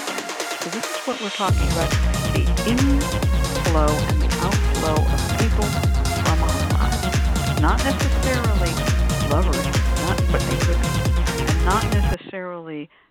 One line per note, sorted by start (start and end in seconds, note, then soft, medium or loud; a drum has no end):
0.00 0.12 D#3 loud
0.00 0.12 A#3 medium
0.00 0.12 F#4 medium
0.00 0.12 A#4 medium
0.00 riser medium
0.07 0.16 C#2 medium
0.07 0.13 F#3 medium
0.07 0.30 F5 medium
0.07 snare medium
0.07 closed hi-hat soft
0.18 0.24 C#3 loud
0.18 0.33 D#3 medium
0.18 0.33 A#3 medium
0.18 0.33 F#4 medium
0.18 0.33 A#4 medium
0.18 kick loud
0.18 snare medium
0.18 closed hi-hat medium
0.29 0.37 D#2 medium
0.29 0.32 D#3 medium
0.29 snare medium
0.29 closed hi-hat soft
0.40 0.48 D#2 loud
0.40 0.46 D#3 medium
0.40 0.70 F5 medium
0.40 snare loud
0.40 open hi-hat loud
0.40 mid tom medium
0.51 0.59 D#2 loud
0.51 0.56 C#3 loud
0.51 snare medium
0.51 closed hi-hat medium
0.51 mid tom medium
0.62 0.77 D#3 medium
0.62 0.67 D#3 medium
0.62 0.77 A#3 medium
0.62 0.77 F#4 medium
0.62 0.77 A#4 medium
0.62 kick loud
0.62 snare loud
0.62 closed hi-hat medium
0.62 reverse cymbal medium
0.72 0.81 D#2 medium
0.72 0.78 A#3 loud
0.72 snare loud
0.72 closed hi-hat soft
0.83 0.92 D#2 loud
0.83 0.98 D#3 medium
0.83 0.99 A#3 medium
0.83 0.87 A#3 loud
0.83 0.99 F#4 medium
0.83 0.99 A#4 medium
0.83 0.99 D#5 medium
0.83 snare loud
0.83 open hi-hat loud
0.94 1.03 D#2 medium
0.94 1.00 F#3 medium
0.94 snare medium
0.94 closed hi-hat soft
1.48 1.54 A#2 medium
1.48 1.64 F3 medium
1.48 1.64 A#3 medium
1.48 1.64 C#4 medium
1.48 1.64 A#4 medium
1.48 1.72 F5 loud
1.48 kick loud
1.48 closed hi-hat medium
1.48 crash loud
1.48 sub drop medium
1.59 1.68 A#1 medium
1.59 1.65 F3 loud
1.59 mid tom medium
1.70 1.79 A#1 medium
1.70 1.85 F3 medium
1.70 1.74 F3 loud
1.70 1.85 A#3 medium
1.70 1.86 C#4 medium
1.70 1.85 A#4 medium
1.70 open hi-hat loud
1.81 1.90 G#1 loud
1.81 1.87 C#3 medium
1.81 2.04 D#5 loud
1.81 closed hi-hat medium
1.92 1.98 G#2 loud
1.92 2.07 F3 medium
1.92 2.07 A#3 medium
1.92 2.07 C#4 medium
1.92 2.07 A#4 medium
1.92 kick loud
1.92 clap loud
1.92 closed hi-hat medium
2.03 2.11 A#1 medium
2.03 2.06 A#2 medium
2.03 closed hi-hat soft
2.14 2.22 A#1 loud
2.14 2.19 A#2 medium
2.14 2.44 D#5 medium
2.14 open hi-hat medium
2.14 mid tom medium
2.25 2.33 A#1 medium
2.25 2.30 G#2 loud
2.25 closed hi-hat medium
2.25 mid tom medium
2.36 2.41 A#2 medium
2.36 2.51 F3 medium
2.36 2.51 A#3 medium
2.36 2.51 C#4 medium
2.36 2.51 A#4 medium
2.36 kick loud
2.36 closed hi-hat medium
2.46 2.55 A#1 medium
2.46 2.52 F3 loud
2.46 closed hi-hat soft
2.57 2.66 A#1 loud
2.57 2.61 F3 loud
2.57 2.73 F3 medium
2.57 2.73 A#3 medium
2.57 2.73 C#4 medium
2.57 2.73 A#4 medium
2.57 2.73 C#5 medium
2.57 open hi-hat loud
2.68 2.76 A#1 medium
2.68 2.74 C#3 medium
2.68 closed hi-hat medium
2.79 2.84 G#2 loud
2.79 2.94 F3 medium
2.79 2.94 A#3 medium
2.79 2.94 C#4 medium
2.79 2.94 A#4 medium
2.79 2.94 C5 medium
2.79 kick loud
2.79 clap loud
2.79 closed hi-hat medium
2.90 2.98 A#1 medium
2.90 2.93 A#2 medium
2.90 closed hi-hat soft
3.01 3.09 A#1 loud
3.01 3.06 A#2 medium
3.01 3.16 C5 medium
3.01 open hi-hat medium
3.12 3.20 A#1 medium
3.12 3.17 G#2 loud
3.12 3.19 F3 medium
3.12 3.19 A#3 medium
3.12 3.19 C#4 medium
3.12 3.19 A#4 medium
3.12 closed hi-hat medium
3.22 3.28 A#2 medium
3.22 3.38 F3 medium
3.22 3.38 A#3 medium
3.22 3.38 C#4 medium
3.22 3.38 A#4 medium
3.22 3.45 C#5 loud
3.22 kick loud
3.22 closed hi-hat medium
3.33 3.42 A#1 medium
3.33 3.39 F3 loud
3.33 mid tom medium
3.44 3.53 A#1 loud
3.44 3.48 F3 loud
3.44 3.60 F3 loud
3.44 3.60 A#3 loud
3.44 3.60 C#4 loud
3.44 3.60 A#4 loud
3.44 open hi-hat loud
3.55 3.64 G#1 loud
3.55 3.61 C#3 medium
3.55 3.78 C5 loud
3.55 closed hi-hat medium
3.66 3.71 G#2 loud
3.66 3.81 F3 medium
3.66 3.81 A#3 medium
3.66 3.81 C#4 medium
3.66 3.81 A#4 medium
3.66 kick loud
3.66 clap loud
3.66 closed hi-hat medium
3.77 3.85 A#1 medium
3.77 3.80 A#2 medium
3.77 closed hi-hat soft
3.88 3.96 A#1 loud
3.88 3.93 A#2 medium
3.88 4.18 C5 medium
3.88 open hi-hat loud
3.88 mid tom medium
3.99 4.07 A#1 medium
3.99 4.04 G#2 loud
3.99 closed hi-hat medium
3.99 mid tom medium
4.09 4.15 A#2 medium
4.09 4.25 F3 medium
4.09 4.25 A#3 medium
4.09 4.25 C#4 medium
4.09 4.25 A#4 medium
4.09 kick loud
4.09 closed hi-hat medium
4.20 4.29 A#1 medium
4.20 4.26 F3 loud
4.20 closed hi-hat soft
4.31 4.40 A#1 loud
4.31 4.35 F3 loud
4.31 4.47 F3 medium
4.31 4.47 A#3 medium
4.31 4.47 C#4 medium
4.31 4.47 A#4 medium
4.31 clap medium
4.31 open hi-hat loud
4.42 4.50 A#1 medium
4.42 4.48 C#3 medium
4.42 closed hi-hat soft
4.53 4.58 G#2 loud
4.53 4.68 F3 medium
4.53 4.68 A#3 medium
4.53 4.68 C#4 medium
4.53 4.68 G#4 medium
4.53 4.68 A#4 medium
4.53 kick loud
4.53 clap loud
4.53 closed hi-hat medium
4.64 4.72 A#1 medium
4.64 4.67 A#2 medium
4.64 closed hi-hat soft
4.75 4.83 A#1 loud
4.75 4.80 A#2 medium
4.75 4.90 G#4 medium
4.75 open hi-hat loud
4.86 4.94 A#1 medium
4.86 4.91 G#2 medium
4.86 4.93 F3 medium
4.86 4.93 A#3 medium
4.86 4.93 C#4 medium
4.86 4.93 A#4 medium
4.86 closed hi-hat medium
4.96 5.02 F2 medium
4.96 5.12 F3 medium
4.96 5.12 G#3 medium
4.96 5.12 C4 medium
4.96 5.12 G#4 medium
4.96 5.19 G#5 loud
4.96 kick loud
4.96 closed hi-hat medium
5.07 5.16 F2 medium
5.07 5.13 C3 loud
5.07 mid tom medium
5.18 5.26 F2 loud
5.18 5.22 C3 loud
5.18 5.34 F3 medium
5.18 5.34 G#3 loud
5.18 5.34 C4 medium
5.18 5.34 G#4 loud
5.18 open hi-hat loud
5.29 5.37 D#2 medium
5.29 5.35 G#2 medium
5.29 5.52 F5 medium
5.29 closed hi-hat medium
5.40 5.46 D#2 loud
5.40 5.55 F3 medium
5.40 5.55 G#3 medium
5.40 5.55 C4 medium
5.40 5.55 G#4 medium
5.40 kick loud
5.40 clap loud
5.40 closed hi-hat medium
5.51 5.54 F2 medium
5.51 5.59 F2 medium
5.51 closed hi-hat soft
5.62 5.70 F2 loud
5.62 5.67 F2 medium
5.62 5.92 F5 medium
5.62 open hi-hat medium
5.62 mid tom medium
5.73 5.78 D#2 loud
5.73 5.81 F2 loud
5.73 closed hi-hat soft
5.73 mid tom medium
5.83 5.89 F2 medium
5.83 5.99 F3 medium
5.83 5.99 G#3 medium
5.83 5.99 C4 medium
5.83 5.99 G#4 medium
5.83 kick loud
5.83 closed hi-hat medium
5.94 6.03 F2 medium
5.94 6.00 C3 loud
5.94 closed hi-hat soft
6.05 6.13 F2 loud
6.05 6.08 C3 loud
6.05 6.21 F3 medium
6.05 6.21 G#3 medium
6.05 6.21 C4 medium
6.05 6.21 G#4 medium
6.05 6.20 F5 loud
6.05 open hi-hat loud
6.16 6.24 F2 medium
6.16 6.21 G#2 medium
6.16 closed hi-hat soft
6.27 6.32 D#2 loud
6.27 6.42 F3 medium
6.27 6.42 G#3 medium
6.27 6.42 C4 medium
6.27 6.42 G#4 medium
6.27 6.42 D#5 medium
6.27 kick loud
6.27 clap loud
6.27 closed hi-hat medium
6.38 6.46 F2 medium
6.38 6.41 F2 medium
6.38 closed hi-hat soft
6.49 6.57 F2 loud
6.49 6.54 F2 medium
6.49 6.64 D#5 medium
6.49 open hi-hat loud
6.59 6.65 D#2 loud
6.59 6.68 F2 medium
6.59 6.67 F3 medium
6.59 6.67 G#3 medium
6.59 6.67 C4 medium
6.59 6.67 G#4 medium
6.59 closed hi-hat medium
6.70 6.76 D#3 medium
6.70 6.86 D#3 medium
6.70 6.86 F#3 medium
6.70 6.86 A#3 medium
6.70 6.86 F#4 medium
6.70 6.93 F#5 loud
6.70 kick loud
6.70 closed hi-hat medium
6.81 6.90 D#2 medium
6.81 6.87 A#3 loud
6.81 mid tom medium
6.92 7.00 D#2 loud
6.92 7.08 D#3 loud
6.92 7.08 F#3 medium
6.92 6.95 A#3 loud
6.92 7.08 A#3 medium
6.92 7.08 F#4 loud
6.92 open hi-hat loud
7.03 7.11 C#2 loud
7.03 7.08 F#3 medium
7.03 7.26 F5 medium
7.03 closed hi-hat medium
7.14 7.19 C#3 loud
7.14 7.29 D#3 medium
7.14 7.29 F#3 medium
7.14 7.29 A#3 medium
7.14 7.29 F#4 medium
7.14 kick loud
7.14 clap loud
7.14 closed hi-hat medium
7.25 7.33 D#2 medium
7.25 7.28 D#3 medium
7.25 closed hi-hat soft
7.36 7.44 D#2 loud
7.36 7.41 D#3 medium
7.36 7.66 F5 medium
7.36 open hi-hat loud
7.36 mid tom medium
7.47 7.55 D#2 medium
7.47 7.52 C#3 loud
7.47 closed hi-hat soft
7.47 mid tom medium
7.57 7.63 D#3 medium
7.57 7.73 D#3 medium
7.57 7.73 F#3 medium
7.57 7.73 A#3 medium
7.57 7.73 F#4 medium
7.57 kick loud
7.57 closed hi-hat medium
7.68 7.76 D#2 medium
7.68 7.74 A#3 loud
7.68 closed hi-hat soft
7.79 7.87 D#2 loud
7.79 7.95 D#3 medium
7.79 7.94 F#3 medium
7.79 7.82 A#3 loud
7.79 7.95 A#3 medium
7.79 7.95 F#4 medium
7.79 7.94 D#5 loud
7.79 clap medium
7.79 open hi-hat loud
7.90 7.98 D#2 medium
7.90 7.95 F#3 medium
7.90 closed hi-hat soft
8.01 8.06 C#3 loud
8.01 8.16 D#3 medium
8.01 8.16 F#3 medium
8.01 8.16 A#3 medium
8.01 8.16 F#4 medium
8.01 8.16 C#5 medium
8.01 kick loud
8.01 clap loud
8.01 closed hi-hat medium
8.12 8.20 D#2 medium
8.12 8.15 D#3 medium
8.12 closed hi-hat soft
8.23 8.31 D#2 loud
8.23 8.28 D#3 medium
8.23 8.38 C5 medium
8.23 open hi-hat loud
8.33 8.42 D#2 medium
8.33 8.39 C#3 loud
8.33 8.41 D#3 medium
8.33 8.41 F#3 medium
8.33 8.41 A#3 medium
8.33 8.41 F#4 medium
8.33 closed hi-hat soft
8.44 8.50 A#2 medium
8.44 8.60 C#3 medium
8.44 8.60 F3 medium
8.44 8.60 A#3 medium
8.44 8.60 F4 medium
8.44 8.67 F5 loud
8.44 kick loud
8.44 closed hi-hat medium
8.55 8.63 A#1 medium
8.55 8.61 F3 loud
8.55 mid tom medium
8.66 8.74 A#1 loud
8.66 8.81 C#3 loud
8.66 8.81 F3 medium
8.66 8.69 F3 loud
8.66 8.81 A#3 medium
8.66 8.81 F4 loud
8.66 open hi-hat loud
8.77 8.85 G#1 medium
8.77 8.82 C#3 medium
8.77 9.00 D#5 loud
8.77 closed hi-hat medium
8.88 8.93 G#2 loud
8.88 9.03 C#3 medium
8.88 9.03 F3 medium
8.88 9.03 A#3 medium
8.88 9.03 F4 medium
8.88 kick loud
8.88 clap loud
8.88 closed hi-hat medium
8.99 9.07 A#1 medium
8.99 9.02 A#2 medium
8.99 closed hi-hat soft
9.10 9.18 A#1 loud
9.10 9.15 A#2 medium
9.10 9.40 D#5 medium
9.10 open hi-hat loud
9.10 mid tom medium
9.20 9.29 A#1 loud
9.20 9.26 G#2 loud
9.20 closed hi-hat medium
9.20 mid tom medium
9.31 9.37 A#2 medium
9.31 9.47 C#3 medium
9.31 9.46 F3 medium
9.31 9.47 A#3 medium
9.31 9.47 F4 medium
9.31 kick loud
9.31 closed hi-hat medium
9.42 9.50 A#1 medium
9.42 9.48 F3 loud
9.42 closed hi-hat soft
9.53 9.61 A#1 loud
9.53 9.68 C#3 medium
9.53 9.68 F3 medium
9.53 9.56 F3 loud
9.53 9.68 A#3 medium
9.53 9.68 F4 medium
9.53 9.68 C#5 medium
9.53 open hi-hat loud
9.64 9.72 A#1 medium
9.64 9.69 C#3 medium
9.64 closed hi-hat soft
9.75 9.80 G#2 loud
9.75 9.90 C#3 medium
9.75 9.90 F3 medium
9.75 9.90 A#3 medium
9.75 9.90 F4 medium
9.75 9.90 C5 medium
9.75 kick loud
9.75 clap loud
9.75 closed hi-hat medium
9.86 9.94 A#1 medium
9.86 9.89 A#2 medium
9.86 closed hi-hat soft
9.96 10.05 A#1 loud
9.96 10.02 A#2 medium
9.96 10.12 C5 medium
9.96 open hi-hat medium
10.07 10.16 A#1 medium
10.07 10.13 G#2 loud
10.07 10.15 C#3 medium
10.07 10.15 F3 medium
10.07 10.15 A#3 medium
10.07 10.15 F4 medium
10.07 closed hi-hat soft
10.18 10.24 A#2 medium
10.18 10.33 C#3 medium
10.18 10.33 F3 medium
10.18 10.33 A#3 medium
10.18 10.33 F4 medium
10.18 10.41 C#5 loud
10.18 kick loud
10.18 closed hi-hat medium
10.29 10.37 A#1 medium
10.29 10.35 F3 loud
10.29 mid tom medium
10.40 10.48 A#1 medium
10.40 10.55 C#3 medium
10.40 10.55 F3 loud
10.40 10.43 F3 loud
10.40 10.55 A#3 medium
10.40 10.55 F4 medium
10.40 open hi-hat loud
10.51 10.59 G#1 medium
10.51 10.56 C#3 medium
10.51 10.74 C5 medium
10.51 closed hi-hat medium
10.62 10.67 G#2 loud
10.62 10.77 C#3 medium
10.62 10.77 F3 medium
10.62 10.77 A#3 medium
10.62 10.77 F4 medium
10.62 kick loud
10.62 clap loud
10.62 closed hi-hat medium
10.73 10.81 A#1 medium
10.73 10.76 A#2 medium
10.73 closed hi-hat soft
10.83 10.92 A#1 loud
10.83 10.89 A#2 medium
10.83 11.14 C5 medium
10.83 open hi-hat medium
10.83 mid tom medium
10.94 11.03 A#1 loud
10.94 11.00 G#2 loud
10.94 closed hi-hat medium
10.94 mid tom medium
11.05 11.11 A#2 medium
11.05 11.21 C#3 medium
11.05 11.20 F3 medium
11.05 11.20 A#3 medium
11.05 11.20 F4 medium
11.05 kick loud
11.05 closed hi-hat medium
11.16 11.24 A#1 medium
11.16 11.22 F3 loud
11.16 closed hi-hat soft
11.27 11.35 A#1 loud
11.27 11.42 C#3 medium
11.27 11.30 F3 loud
11.27 11.42 F3 medium
11.27 11.42 A#3 medium
11.27 11.42 F4 medium
11.27 11.42 A#4 medium
11.27 clap medium
11.27 open hi-hat loud
11.38 11.46 A#1 medium
11.38 11.43 C#3 medium
11.38 closed hi-hat soft
11.49 11.54 G#2 loud
11.49 11.64 C#3 medium
11.49 11.64 F3 medium
11.49 11.64 A#3 medium
11.49 11.64 F4 medium
11.49 11.64 G#4 medium
11.49 kick loud
11.49 clap loud
11.49 closed hi-hat medium
11.60 11.68 A#1 medium
11.60 11.63 A#2 medium
11.60 closed hi-hat soft
11.70 11.79 A#1 loud
11.70 11.76 A#2 medium
11.70 11.86 G#4 medium
11.70 open hi-hat medium
11.81 11.90 A#1 medium
11.81 11.87 G#2 medium
11.81 11.89 C#3 medium
11.81 11.89 F3 medium
11.81 11.89 A#3 medium
11.81 11.89 F4 medium
11.81 closed hi-hat medium
11.92 11.98 F2 medium
11.92 12.08 C3 medium
11.92 12.08 F3 medium
11.92 12.08 G#3 medium
11.92 12.08 F4 medium
11.92 12.14 G#5 loud
11.92 kick loud
11.92 closed hi-hat medium
12.03 12.11 F2 medium
12.03 12.08 C3 loud
12.03 mid tom medium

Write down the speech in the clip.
friend. So this is what we're talking about, the inflow and the outflow of people from our lives. Not necessarily lovers, not but they could be, and not necessarily